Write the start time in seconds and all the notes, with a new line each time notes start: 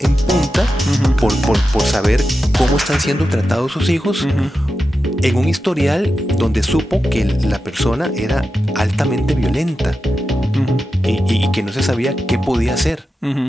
0.04 F#3 B3 C#4 D#4 G#4, kick, closed hi-hat, cabasa
0.18 muted fingered electric bass stroke, closed hi-hat, cabasa
0.29 B1 F#3 B3 C#4 D#4 G#4, open hi-hat, cabasa
0.43 muted fingered electric bass stroke, closed hi-hat, cabasa
0.54 G#2, kick, snare, closed hi-hat, cabasa
0.68 F#3 B3 C#4 D#4 G#4, finger snap, closed hi-hat, cabasa
0.79 F#2, open hi-hat, cabasa
0.93 G#2, closed hi-hat, cabasa
1.04 F#3 B3 C#4 D#4 G#4, muted fingered electric bass stroke, kick, closed hi-hat, cabasa
1.18 B1, finger snap, closed hi-hat, cabasa
1.30 open hi-hat, cabasa
1.43 F#3 B3 C#4 D#4 G#4, finger snap, closed hi-hat, cabasa
1.55 kick, snare, closed hi-hat, cabasa
1.68 closed hi-hat, cabasa
1.79 B1 F#3 B3 C#4 D#4 G#4, open hi-hat, cabasa
1.93 closed hi-hat, cabasa
2.04 B1 F#3 B3 C#4 D#4 G#4, kick, closed hi-hat, cabasa
2.18 muted fingered electric bass stroke, open hi-hat, cabasa
2.29 B1, open hi-hat, cabasa
2.43 G#2, kick, closed hi-hat, cabasa
2.54 kick, snare, closed hi-hat, cabasa
2.68 F#3 B3 C#4 D#4 G#4, finger snap, closed hi-hat, cabasa
2.80 muted fingered electric bass stroke, clap, open hi-hat, cabasa
2.93 D#2, clap, closed hi-hat, cabasa
3.04 F#3 A#3 C#4 F4 G#4, muted fingered electric bass stroke, closed hi-hat, crash, cabasa
3.18 F#2, closed hi-hat
3.30 closed hi-hat, cabasa
3.42 F#3 A#3 C#4 F4 G#4, closed hi-hat, cabasa
3.55 closed hi-hat, cabasa
3.68 closed hi-hat, cabasa
3.79 F#2 F#3 A#3 C#4 F4 G#4, closed hi-hat, cabasa
3.93 closed hi-hat, cabasa
4.04 F#3 A#3 C#4 F4 G#4, closed hi-hat, cabasa
4.18 muted fingered electric bass stroke, closed hi-hat, cabasa
4.29 F#2 F#3 A#3 C#4 F4 G#4, closed hi-hat, cabasa
4.43 muted fingered electric bass stroke, closed hi-hat, cabasa
4.55 C#2, closed hi-hat, cabasa
4.68 F#3 A#3 C#4 F4 G#4, closed hi-hat, cabasa
4.79 C#2, closed hi-hat, cabasa
4.93 C#2, closed hi-hat, cabasa
5.04 F#3 A#3 C#4 F4 G#4, muted fingered electric bass stroke, closed hi-hat, cabasa
5.18 F#2, closed hi-hat
5.30 closed hi-hat, cabasa
5.43 F#3 A#3 C#4 F4 G#4, closed hi-hat, cabasa
5.54 closed hi-hat, cabasa
5.68 closed hi-hat, cabasa
5.79 F#2 F#3 A#3 C#4 F4 G#4, closed hi-hat, cabasa
5.93 closed hi-hat, cabasa
6.04 F#2 F#3 A#3 C#4 F4 G#4, closed hi-hat, cabasa
6.18 muted fingered electric bass stroke, closed hi-hat, cabasa
6.29 F#2 F#3 A#3 C#4 F4 G#4, closed hi-hat, cabasa
6.43 C#2, closed hi-hat, cabasa
6.55 closed hi-hat, cabasa
6.68 F#1 F#3 A#3 C#4 F4 G#4, closed hi-hat, cabasa
6.79 muted fingered electric bass stroke, closed hi-hat, cabasa
6.93 B1, closed hi-hat, cabasa
7.04 F#3 B3 C#4 D#4 G#4, closed hi-hat, cabasa
7.18 B1, closed hi-hat
7.29 closed hi-hat, cabasa
7.43 F#3 B3 C#4 D#4 G#4, closed hi-hat, cabasa
7.54 closed hi-hat, cabasa
7.68 closed hi-hat, cabasa
7.79 B1 F#3 B3 C#4 D#4 G#4, closed hi-hat, cabasa
7.93 closed hi-hat, cabasa
8.05 F#3 B3 C#4 D#4 G#4, closed hi-hat, cabasa
8.18 muted fingered electric bass stroke, closed hi-hat, cabasa
8.29 B1 F#3 B3 C#4 D#4 G#4, closed hi-hat, cabasa
8.43 muted fingered electric bass stroke, closed hi-hat, cabasa
8.54 G#2, closed hi-hat, cabasa
8.68 F#3 B3 C#4 D#4 G#4, closed hi-hat, cabasa
8.79 F#2, closed hi-hat, cabasa
8.93 G#2, closed hi-hat, cabasa
9.04 F#3 B3 C#4 D#4 G#4, muted fingered electric bass stroke, closed hi-hat, cabasa
9.18 B1, closed hi-hat
9.29 closed hi-hat, cabasa
9.43 F#3 B3 C#4 D#4 G#4, closed hi-hat, cabasa
9.54 closed hi-hat, cabasa
9.68 closed hi-hat, cabasa
9.79 B1 F#3 B3 C#4 D#4 G#4, closed hi-hat, cabasa
9.93 closed hi-hat, cabasa
10.04 B1 F#3 B3 C#4 D#4 G#4, closed hi-hat, cabasa
10.18 muted fingered electric bass stroke, closed hi-hat, cabasa
10.29 B1 F#3 B3 C#4 D#4 G#4, closed hi-hat, cabasa
10.43 G#2, closed hi-hat, cabasa
10.54 closed hi-hat, cabasa
10.67 B2 F#3 B3 C#4 D#4 G#4, closed hi-hat, cabasa
10.79 muted fingered electric bass stroke, closed hi-hat, cabasa
10.93 F#2, closed hi-hat, cabasa
11.04 F#3 A#3 C#4 F4 G#4, closed hi-hat, cabasa
11.18 F#2, closed hi-hat
11.29 closed hi-hat, cabasa
11.43 F#3 A#3 C#4 F4 G#4, closed hi-hat, cabasa
11.54 closed hi-hat, cabasa
11.68 closed hi-hat, cabasa
11.79 F#2 F#3 A#3 C#4 F4 G#4, closed hi-hat, cabasa
11.93 closed hi-hat, cabasa
12.04 F#3 A#3 C#4 F4 G#4, closed hi-hat, cabasa
12.18 muted fingered electric bass stroke, closed hi-hat, cabasa
12.29 F#2 F#3 A#3 C#4 F4 G#4, closed hi-hat, cabasa
12.43 muted fingered electric bass stroke, closed hi-hat, cabasa
12.54 C#2, closed hi-hat, cabasa
12.67 F#3 A#3 C#4 F4 G#4, closed hi-hat, cabasa
12.79 C#2, closed hi-hat, cabasa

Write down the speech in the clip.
en, punta por, por, por, saber cómo están siendo tratados sus hijos en un historial donde supo que la persona era altamente violenta y, que no se sabía qué podía hacer.